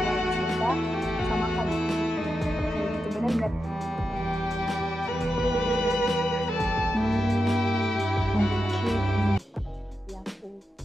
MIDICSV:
0, 0, Header, 1, 5, 480
1, 0, Start_track
1, 0, Key_signature, 1, "minor"
1, 0, Tempo, 983607
1, 1538, Time_signature, 4, 2, 24, 8
1, 2015, Tempo, 952381
1, 4660, End_track
2, 0, Start_track
2, 0, Title_t, "Violin"
2, 0, Program_c, 0, 40
2, 0, Note_on_c, 0, 78, 98
2, 338, Note_on_c, 0, 76, 75
2, 345, Note_off_c, 0, 78, 0
2, 458, Note_on_c, 0, 79, 79
2, 466, Note_off_c, 0, 76, 0
2, 578, Note_on_c, 0, 78, 84
2, 585, Note_off_c, 0, 79, 0
2, 811, Note_off_c, 0, 78, 0
2, 814, Note_on_c, 0, 76, 86
2, 1060, Note_on_c, 0, 75, 78
2, 1067, Note_off_c, 0, 76, 0
2, 1538, Note_off_c, 0, 75, 0
2, 2019, Note_on_c, 0, 79, 87
2, 2493, Note_on_c, 0, 83, 90
2, 2500, Note_off_c, 0, 79, 0
2, 3201, Note_on_c, 0, 81, 85
2, 3209, Note_off_c, 0, 83, 0
2, 3445, Note_on_c, 0, 79, 94
2, 3452, Note_off_c, 0, 81, 0
2, 4161, Note_on_c, 0, 78, 76
2, 4168, Note_off_c, 0, 79, 0
2, 4400, Note_off_c, 0, 78, 0
2, 4403, Note_on_c, 0, 79, 82
2, 4656, Note_off_c, 0, 79, 0
2, 4660, End_track
3, 0, Start_track
3, 0, Title_t, "Viola"
3, 0, Program_c, 1, 41
3, 0, Note_on_c, 1, 66, 85
3, 339, Note_on_c, 1, 64, 65
3, 347, Note_off_c, 1, 66, 0
3, 458, Note_on_c, 1, 67, 71
3, 465, Note_off_c, 1, 64, 0
3, 579, Note_on_c, 1, 66, 72
3, 587, Note_off_c, 1, 67, 0
3, 821, Note_on_c, 1, 64, 70
3, 828, Note_off_c, 1, 66, 0
3, 1064, Note_on_c, 1, 63, 67
3, 1071, Note_off_c, 1, 64, 0
3, 1540, Note_off_c, 1, 63, 0
3, 2016, Note_on_c, 1, 67, 73
3, 2494, Note_on_c, 1, 71, 82
3, 2502, Note_off_c, 1, 67, 0
3, 3204, Note_on_c, 1, 69, 64
3, 3211, Note_off_c, 1, 71, 0
3, 3446, Note_on_c, 1, 67, 73
3, 3454, Note_off_c, 1, 69, 0
3, 4163, Note_off_c, 1, 67, 0
3, 4166, Note_on_c, 1, 66, 68
3, 4412, Note_on_c, 1, 67, 70
3, 4420, Note_off_c, 1, 66, 0
3, 4660, Note_off_c, 1, 67, 0
3, 4660, End_track
4, 0, Start_track
4, 0, Title_t, "Violin"
4, 0, Program_c, 2, 40
4, 0, Note_on_c, 2, 57, 58
4, 329, Note_off_c, 2, 57, 0
4, 337, Note_on_c, 2, 57, 54
4, 810, Note_off_c, 2, 57, 0
4, 823, Note_on_c, 2, 57, 53
4, 1287, Note_off_c, 2, 57, 0
4, 1290, Note_on_c, 2, 57, 53
4, 1529, Note_off_c, 2, 57, 0
4, 1773, Note_on_c, 2, 55, 58
4, 2241, Note_off_c, 2, 55, 0
4, 2247, Note_on_c, 2, 55, 55
4, 2715, Note_off_c, 2, 55, 0
4, 2724, Note_on_c, 2, 55, 60
4, 3192, Note_off_c, 2, 55, 0
4, 3200, Note_on_c, 2, 55, 54
4, 3438, Note_off_c, 2, 55, 0
4, 3447, Note_on_c, 2, 64, 52
4, 3681, Note_off_c, 2, 64, 0
4, 3685, Note_on_c, 2, 64, 61
4, 4158, Note_off_c, 2, 64, 0
4, 4172, Note_on_c, 2, 64, 51
4, 4645, Note_off_c, 2, 64, 0
4, 4660, End_track
5, 0, Start_track
5, 0, Title_t, "Cello"
5, 0, Program_c, 3, 42
5, 99, Note_on_c, 3, 40, 67
5, 524, Note_off_c, 3, 40, 0
5, 580, Note_on_c, 3, 40, 72
5, 1004, Note_off_c, 3, 40, 0
5, 1061, Note_on_c, 3, 40, 68
5, 1481, Note_off_c, 3, 40, 0
5, 1538, Note_on_c, 3, 40, 70
5, 1958, Note_off_c, 3, 40, 0
5, 2009, Note_on_c, 3, 40, 66
5, 2434, Note_off_c, 3, 40, 0
5, 2492, Note_on_c, 3, 40, 73
5, 2908, Note_off_c, 3, 40, 0
5, 2963, Note_on_c, 3, 40, 67
5, 3388, Note_off_c, 3, 40, 0
5, 3447, Note_on_c, 3, 43, 68
5, 3871, Note_off_c, 3, 43, 0
5, 3928, Note_on_c, 3, 43, 66
5, 4353, Note_off_c, 3, 43, 0
5, 4409, Note_on_c, 3, 43, 75
5, 4660, Note_off_c, 3, 43, 0
5, 4660, End_track
0, 0, End_of_file